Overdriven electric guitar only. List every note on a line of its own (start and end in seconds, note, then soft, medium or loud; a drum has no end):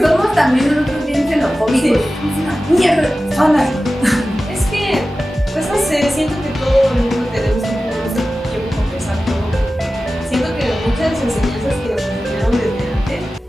0.04 0.73 A2 medium
0.04 0.73 E3 medium
0.04 0.47 C4 medium
0.04 0.45 E4 loud
0.04 0.44 A4 loud
0.45 0.86 C4 medium
0.45 0.87 E4 medium
0.45 0.88 A4 medium
0.86 1.00 E3 medium
0.86 0.99 C4 medium
0.86 0.99 E4 medium
0.86 0.99 A4 medium
1.00 muted overdriven electric guitar stroke medium
1.27 1.40 C4 medium
1.27 1.41 E4 medium
1.27 1.42 A4 medium
1.40 1.53 E3 medium
1.40 1.53 C4 medium
1.40 1.53 E4 medium
1.40 1.53 A4 medium
1.54 muted overdriven electric guitar stroke medium
1.68 1.93 A2 medium
1.68 1.94 E3 medium
1.68 1.94 C4 medium
1.68 1.95 E4 medium
1.68 1.95 A4 loud
1.94 2.21 G2 medium
1.94 2.21 D3 medium
1.94 2.10 G3 medium
1.94 2.09 B3 loud
1.94 2.08 D4 loud
1.94 2.07 G4 loud
2.07 2.22 G3 medium
2.07 2.22 B3 medium
2.07 2.23 D4 medium
2.07 2.23 G4 medium
2.21 3.85 G2 medium
2.21 2.90 D3 medium
2.21 2.64 G3 loud
2.21 2.63 B3 medium
2.21 2.63 D4 loud
2.21 2.61 G4 loud
2.62 3.02 G3 medium
2.62 3.03 B3 medium
2.62 3.04 D4 medium
2.62 3.04 G4 medium
3.02 3.17 G3 medium
3.02 3.16 B3 medium
3.02 3.16 D4 medium
3.02 3.16 G4 medium
3.17 muted overdriven electric guitar stroke medium
3.43 3.56 G3 medium
3.43 3.57 B3 medium
3.43 3.58 D4 medium
3.43 3.58 G4 medium
3.57 3.71 G3 medium
3.57 3.71 B3 medium
3.57 3.71 D4 medium
3.57 3.71 G4 medium
3.72 muted overdriven electric guitar stroke medium
3.85 4.38 G2 medium
3.85 4.38 D3 medium
3.85 4.12 G3 medium
3.85 4.12 B3 loud
3.85 4.13 D4 medium
3.85 4.14 G4 loud
4.13 4.28 G3 medium
4.13 4.27 B3 medium
4.13 4.26 D4 medium
4.13 4.25 G4 medium
4.26 4.39 G3 medium
4.26 4.39 B3 medium
4.26 4.39 D4 medium
4.26 4.40 G4 medium
4.39 5.07 G2 medium
4.39 5.07 D3 medium
4.39 4.80 G3 medium
4.39 4.80 B3 medium
4.39 4.79 D4 medium
4.39 4.78 G4 loud
4.79 5.18 G3 medium
4.79 5.19 B3 medium
4.79 5.20 D4 medium
4.79 5.21 G4 medium
5.20 5.33 G3 medium
5.20 5.33 B3 medium
5.20 5.33 D4 medium
5.20 5.32 G4 medium
5.34 muted overdriven electric guitar stroke medium
5.60 5.73 G3 medium
5.60 5.74 B3 medium
5.60 5.75 D4 medium
5.60 5.75 G4 medium
5.74 5.88 G3 medium
5.74 5.88 B3 medium
5.74 5.87 D4 medium
5.74 5.87 G4 medium
5.88 muted overdriven electric guitar stroke soft
6.01 6.54 G2 medium
6.01 6.54 D3 medium
6.01 6.27 G3 medium
6.01 6.28 B3 medium
6.01 6.28 D4 medium
6.01 6.29 G4 medium
6.28 6.43 G3 medium
6.28 6.43 B3 medium
6.28 6.42 D4 medium
6.28 6.41 G4 medium
6.42 6.55 G3 medium
6.42 6.55 B3 medium
6.42 6.54 D4 medium
6.42 6.54 G4 medium
6.55 8.17 A2 medium
6.55 7.36 E3 medium
6.55 6.98 C4 medium
6.55 6.97 E4 medium
6.55 6.95 A4 medium
6.96 7.36 C4 medium
6.96 7.36 E4 medium
6.96 7.37 A4 medium
7.36 7.50 E3 medium
7.36 7.50 C4 medium
7.36 7.49 E4 medium
7.36 7.49 A4 medium
7.50 muted overdriven electric guitar stroke medium
7.77 7.90 C4 medium
7.77 7.91 E4 medium
7.77 7.92 A4 medium
7.90 8.05 E3 medium
7.90 8.04 C4 medium
7.90 8.04 E4 loud
7.90 8.04 A4 medium
8.05 muted overdriven electric guitar stroke soft
8.18 8.72 A2 loud
8.18 8.43 E3 loud
8.18 8.44 C4 medium
8.18 8.45 E4 loud
8.18 8.46 A4 loud
8.44 8.72 E3 medium
8.44 8.60 C4 medium
8.44 8.59 E4 medium
8.44 8.57 A4 medium
8.59 8.73 C4 medium
8.59 8.73 E4 medium
8.59 8.74 A4 medium
8.73 9.40 A2 medium
8.73 9.41 E3 medium
8.73 9.15 C4 loud
8.73 9.14 E4 loud
8.73 9.12 A4 loud
9.13 9.53 C4 medium
9.13 9.54 E4 medium
9.13 9.55 A4 medium
9.53 9.67 E3 medium
9.53 9.66 C4 medium
9.53 9.66 E4 medium
9.53 9.66 A4 medium
9.68 muted overdriven electric guitar stroke medium
9.93 10.07 C4 medium
9.93 10.08 E4 medium
9.93 10.08 A4 medium
10.07 10.20 E3 medium
10.07 10.21 C4 medium
10.07 10.20 E4 loud
10.07 10.20 A4 medium
10.21 muted overdriven electric guitar stroke soft
10.34 10.60 A2 medium
10.34 10.61 E3 medium
10.34 10.61 C4 loud
10.34 10.61 E4 medium
10.34 10.62 A4 medium
10.62 10.88 G2 medium
10.62 10.88 D3 medium
10.62 10.76 G3 loud
10.62 10.76 B3 loud
10.62 10.75 D4 loud
10.62 10.74 G4 loud
10.75 10.88 G3 medium
10.75 10.89 B3 medium
10.75 10.89 D4 medium
10.75 10.90 G4 medium
10.89 11.57 G2 medium
10.89 11.57 D3 medium
10.89 11.30 G3 medium
10.89 11.30 B3 loud
10.89 11.29 D4 medium
10.89 11.29 G4 medium
11.30 11.69 G3 medium
11.30 11.70 B3 medium
11.30 11.71 D4 medium
11.30 11.71 G4 medium
11.70 11.84 G3 medium
11.70 11.84 B3 medium
11.70 11.84 D4 medium
11.70 11.84 G4 medium
11.85 muted overdriven electric guitar stroke medium
12.11 12.23 G3 medium
12.11 12.24 B3 medium
12.11 12.25 D4 medium
12.11 12.26 G4 medium
12.24 12.39 G3 medium
12.24 12.38 B3 medium
12.24 12.38 D4 medium
12.24 12.38 G4 loud
12.39 muted overdriven electric guitar stroke medium
12.51 13.05 G2 medium
12.51 13.05 D3 medium
12.51 12.78 G3 medium
12.51 12.79 B3 medium
12.51 12.79 D4 medium
12.51 12.80 G4 medium
12.79 12.93 G3 medium
12.79 12.93 B3 medium
12.79 12.93 D4 medium
12.79 12.91 G4 medium
12.92 13.06 G3 medium
12.92 13.06 B3 medium
12.92 13.06 D4 medium
12.92 13.05 G4 medium
13.06 13.38 A2 medium
13.06 13.38 E3 medium
13.06 13.38 C4 medium
13.06 13.38 E4 medium
13.06 13.38 A4 medium